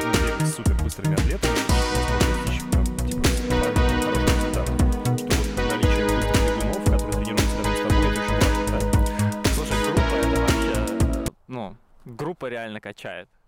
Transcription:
Already playing: analog polysynth D#4 G4 A#4
0.01 closed hi-hat
0.14 fm bass D#2, kick, snare, closed hi-hat
0.27 closed hi-hat
0.40 fm bass D#3, closed hi-hat
0.53 closed hi-hat
0.66 kick, closed hi-hat
0.79 fm bass D#2, closed hi-hat
0.92 closed hi-hat
1.05 fm bass D#3, closed hi-hat
1.18 fm bass D#2, kick, snare, closed hi-hat
1.31 closed hi-hat
1.43 fm bass A#1, analog polysynth D#4 G4 A#4, snare, closed hi-hat
1.56 snare, closed hi-hat
1.69 fm bass B1, analog synth pad D#3 F#3 B3, analog polysynth D#4 F#4 B4, kick, closed hi-hat, crash
1.82 closed hi-hat
1.95 fm bass B1, closed hi-hat
2.08 fm bass B1, closed hi-hat
2.21 fm bass B1, kick, snare, closed hi-hat
2.34 closed hi-hat
2.47 fm bass B1, closed hi-hat
2.60 closed hi-hat
2.72 fm bass B1, kick, closed hi-hat
2.86 closed hi-hat
2.98 fm bass B1, closed hi-hat
3.11 closed hi-hat
3.24 fm bass B1, kick, snare, closed hi-hat
3.37 closed hi-hat
3.50 fm bass B1, analog polysynth D#4 F#4 B4, closed hi-hat
3.63 closed hi-hat
3.76 fm bass B1, analog synth pad G#3, analog polysynth D#4 F#4 B4, kick, closed hi-hat
3.89 fm bass B1, closed hi-hat
4.02 closed hi-hat
4.15 fm bass B1, closed hi-hat
4.28 fm bass B1, kick, snare, closed hi-hat
4.41 closed hi-hat
4.54 fm bass B1, closed hi-hat
4.66 fm bass B1, closed hi-hat
4.79 fm bass B1, kick, closed hi-hat
4.92 closed hi-hat
5.05 fm bass B2, closed hi-hat
5.18 closed hi-hat
5.31 fm bass B1, kick, snare, closed hi-hat
5.44 closed hi-hat
5.57 fm bass F#1, analog polysynth D#4 F#4 B4, closed hi-hat
5.70 closed hi-hat
5.83 fm bass G#1, analog synth pad D#4 B4, analog polysynth D#4 G#4 B4, kick, closed hi-hat
5.96 closed hi-hat
6.09 fm bass G#1, closed hi-hat
6.22 fm bass G#1, closed hi-hat
6.34 fm bass G#1, kick, snare, closed hi-hat
6.48 closed hi-hat
6.60 fm bass G#1, closed hi-hat
6.73 closed hi-hat
6.86 fm bass G#1, kick, closed hi-hat
6.99 closed hi-hat
7.12 fm bass G#1, closed hi-hat
7.25 closed hi-hat
7.38 fm bass G#1, kick, snare, closed hi-hat
7.51 closed hi-hat
7.64 fm bass G#1, analog polysynth D#4 G#4 B4, closed hi-hat
7.77 closed hi-hat
7.90 fm bass G#1, analog polysynth D#4 G#4 B4, kick, closed hi-hat
8.02 fm bass G#1, closed hi-hat
8.16 closed hi-hat
8.28 fm bass G#1, closed hi-hat
8.41 fm bass G#1, kick, snare, closed hi-hat
8.55 closed hi-hat
8.67 fm bass G#1, closed hi-hat
8.80 fm bass G#1, closed hi-hat
8.93 fm bass G#1, kick, closed hi-hat
9.06 closed hi-hat
9.19 fm bass G#2, closed hi-hat
9.32 closed hi-hat
9.45 fm bass G#1, kick, snare, closed hi-hat
9.58 closed hi-hat
9.71 fm bass G#1, analog polysynth D#4 G#4 B4, open hi-hat
9.84 closed hi-hat
9.96 fm bass A#1, analog synth pad A#3 C#4 E4, analog polysynth C#4 E4 A#4, kick, closed hi-hat
10.10 closed hi-hat
10.22 fm bass A#1, closed hi-hat
10.35 fm bass A#1, closed hi-hat
10.48 fm bass A#1, kick, snare, closed hi-hat
10.62 closed hi-hat
10.74 fm bass A#1, closed hi-hat
10.87 closed hi-hat
11.00 fm bass A#1, kick, closed hi-hat
11.13 closed hi-hat

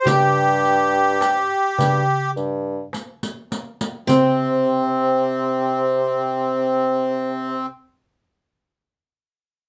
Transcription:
Already playing: qanun C5
0.04 bassoon G2, accordion G4, qanun G4, riq, darbuka dum
0.64 riq, darbuka ka
1.21 riq, darbuka tek
1.78 bassoon G2, riq, darbuka dum
2.36 bassoon G2, riq, darbuka ka
2.93 riq, darbuka tek
3.23 riq
3.51 riq, darbuka ka
3.81 riq
4.07 bassoon C3, qanun C4, accordion C4, riq, darbuka dum

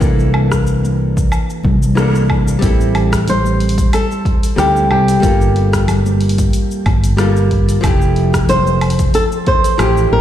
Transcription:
0.00 fretless electric bass C2, hollow-body jazz guitar E3 A#3 D4, kick, shaker
0.04 hollow-body jazz guitar A4
0.19 shaker
0.34 high conga, low woodblock
0.52 kick, cross-stick, shaker
0.67 shaker
0.84 high conga, shaker
1.17 kick, shaker
1.32 low woodblock, shaker
1.50 shaker
1.64 fretless electric bass C2, kick, high conga, low conga
1.83 shaker
1.95 hollow-body jazz guitar E3 A#3 D4 A4, cross-stick, shaker
2.15 shaker
2.30 kick, low woodblock
2.48 shaker
2.59 fretless electric bass A1, hollow-body jazz guitar G3 C4, kick, open hi-hat, shaker
2.63 hollow-body jazz guitar E4 A4
2.81 shaker
2.95 open hi-hat, low woodblock
3.13 kick, cross-stick, open hi-hat, shaker
3.28 nylon-string guitar C5, open hi-hat, low conga, shaker
3.45 high conga, shaker
3.60 open hi-hat
3.69 open hi-hat
3.78 kick, open hi-hat, shaker
3.93 nylon-string guitar A4, open hi-hat, low woodblock, shaker
4.11 shaker
4.25 kick, open hi-hat
4.43 open hi-hat, shaker
4.56 fretless electric bass D2, hollow-body jazz guitar G3 C4 E4 A4, nylon-string guitar G4, cross-stick, open hi-hat, shaker
4.76 shaker
4.90 fretless electric bass C2, nylon-string guitar G4, low woodblock
5.08 open hi-hat, shaker
5.20 fretless electric bass G1, hollow-body jazz guitar G3 A#3, kick, open hi-hat, shaker
5.24 hollow-body jazz guitar F4 A4
5.41 shaker
5.56 open hi-hat
5.73 kick, cross-stick, open hi-hat, shaker
5.88 open hi-hat, low conga, low woodblock, shaker
6.06 high conga, shaker
6.21 open hi-hat
6.29 open hi-hat
6.38 kick, open hi-hat, shaker
6.53 open hi-hat, shaker
6.71 shaker
6.86 fretless electric bass G1, kick, open hi-hat, high conga, low woodblock
7.04 open hi-hat, shaker
7.17 hollow-body jazz guitar G3 A#3 F4 A4, cross-stick, open hi-hat, shaker
7.36 shaker
7.51 kick, open hi-hat
7.69 open hi-hat, shaker
7.81 fretless electric bass F1, hollow-body jazz guitar F3 A3, kick, open hi-hat, low woodblock, shaker
7.85 hollow-body jazz guitar E4 G4
8.02 shaker
8.16 open hi-hat
8.34 kick, cross-stick, open hi-hat, shaker
8.49 nylon-string guitar C5, open hi-hat, low conga, shaker
8.67 high conga, shaker
8.81 open hi-hat, low woodblock
8.90 open hi-hat
8.99 kick, open hi-hat, shaker
9.14 nylon-string guitar A4, open hi-hat, shaker
9.32 shaker
9.47 nylon-string guitar C5, kick, open hi-hat
9.64 open hi-hat, shaker
9.78 fretless electric bass A1, hollow-body jazz guitar F3 A3 E4 G4, cross-stick, open hi-hat, low woodblock, shaker
9.97 shaker
10.12 fretless electric bass A1, nylon-string guitar A#4

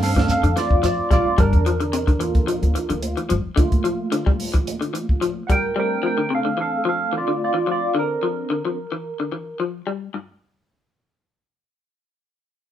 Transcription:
Already playing: upright bass G2
0.01 tine electric piano A3 C4 D4 A4 F5, snare, open hi-hat, shekere
0.16 clean electric guitar E3, kick, snare, closed hi-hat
0.29 tine electric piano A4 F5, closed hi-hat, shekere
0.43 upright bass F2, clean electric guitar D3, closed hi-hat
0.56 clean electric guitar E3, tine electric piano F4 D5, snare, closed hi-hat, shekere
0.71 upright bass F2, kick
0.83 clean electric guitar F3, tine electric piano F4 D5, closed hi-hat, shekere
1.11 upright bass A#1, clean electric guitar G3, tine electric piano F4 D5, kick, closed hi-hat, shekere
1.25 muted upright bass stroke
1.38 upright bass G1, clean electric guitar G3, tine electric piano D4 A#4, kick, closed hi-hat
1.53 upright bass E2, kick, closed hi-hat
1.66 clean electric guitar F3, closed hi-hat
1.80 clean electric guitar D3, closed hi-hat
1.93 clean electric guitar C3, closed hi-hat
2.07 clean electric guitar D3, kick, closed hi-hat
2.19 clean electric guitar E3, tine electric piano A#3 F4 A4, closed hi-hat
2.35 kick, closed hi-hat
2.47 clean electric guitar F3, closed hi-hat
2.62 upright bass D2, closed hi-hat
2.75 clean electric guitar E3, closed hi-hat
2.89 upright bass D2, clean electric guitar D3, closed hi-hat
3.02 tine electric piano A3 A#3 F4, closed hi-hat
3.17 clean electric guitar E3, closed hi-hat
3.29 upright bass G1, clean electric guitar F3, closed hi-hat
3.45 muted upright bass stroke
3.56 clean electric guitar D3, tine electric piano A3 A#3 F4, kick, closed hi-hat
3.72 kick, closed hi-hat
3.84 clean electric guitar F3, closed hi-hat
4.12 clean electric guitar D3, closed hi-hat
4.26 clean electric guitar G3, kick
4.40 open hi-hat
4.54 clean electric guitar E3, kick, closed hi-hat
4.67 closed hi-hat
4.81 clean electric guitar D3, closed hi-hat
4.94 clean electric guitar E3, closed hi-hat
5.09 kick
5.21 clean electric guitar F3, closed hi-hat
5.47 clean electric guitar G3, tine electric piano F#5, kick, closed hi-hat
5.51 tine electric piano A#4 G5
5.76 clean electric guitar G3, tine electric piano A3 C4 D4 A#4 G5
6.03 clean electric guitar F3, tine electric piano A#4 G5
6.18 clean electric guitar D3
6.30 clean electric guitar C3, tine electric piano A4
6.35 tine electric piano F5
6.45 clean electric guitar D3
6.58 clean electric guitar E3, tine electric piano A4
6.62 tine electric piano F5
6.85 clean electric guitar F3, tine electric piano A4 F5
7.13 clean electric guitar E3
7.17 tine electric piano F4 D5
7.28 clean electric guitar D3
7.44 tine electric piano F4 D5
7.54 clean electric guitar E3
7.67 clean electric guitar F3
7.71 tine electric piano F4 D5
7.95 clean electric guitar D3, tine electric piano C4 D4 A4
7.99 tine electric piano A#4
8.23 clean electric guitar F3
8.50 clean electric guitar D3
8.65 clean electric guitar F3
8.92 clean electric guitar E3
9.20 clean electric guitar D3
9.32 clean electric guitar E3
9.60 clean electric guitar F3
9.87 clean electric guitar G3
10.14 clean electric guitar G2

